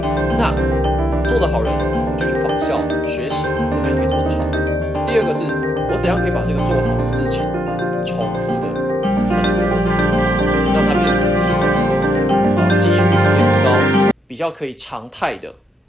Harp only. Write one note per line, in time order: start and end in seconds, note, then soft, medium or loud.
0.00 1.65 D3 medium
0.00 1.10 E3 medium
0.00 0.29 A#3 medium
0.30 1.93 A#3 medium
1.12 1.51 E3 medium
1.52 2.51 E3 medium
1.66 2.51 D3 medium
1.94 3.57 A#3 medium
2.77 3.16 D#3 medium
3.17 4.39 D#3 medium
3.31 4.93 D3 medium
3.58 5.20 A#3 medium
3.72 5.34 C4 medium
4.40 4.80 D#3 medium
4.81 5.79 D#3 medium
4.94 5.78 D3 medium
5.21 6.83 A#3 medium
5.35 6.98 C4 medium
6.03 6.42 F3 medium
6.44 7.66 F3 medium
6.58 8.21 D3 medium
6.85 8.48 A#3 medium
6.99 8.61 C4 medium
7.68 8.07 F3 soft
8.08 9.30 F3 medium
8.22 9.06 D3 medium
8.49 9.16 A#3 medium
8.62 9.05 C4 medium
9.04 10.66 G3 medium
9.18 10.12 A#3 medium
9.31 9.71 F3 medium
9.72 10.94 F3 medium
9.86 11.48 D3 medium
10.13 10.80 A#3 medium
10.26 11.89 C4 medium
10.68 12.29 G3 medium
10.81 11.75 A#3 medium
10.95 11.35 F3 medium
11.36 12.56 F3 medium
11.49 12.33 D3 medium
11.77 12.43 A#3 medium
11.90 12.33 C4 medium
12.30 13.92 G3 medium
12.44 13.38 A#3 medium
12.58 12.97 F3 medium
12.98 14.11 F3 medium
13.12 14.11 D3 medium
13.39 14.06 A#3 medium
13.53 14.11 C4 medium
13.94 14.11 G3 loud
14.08 14.11 A#3 medium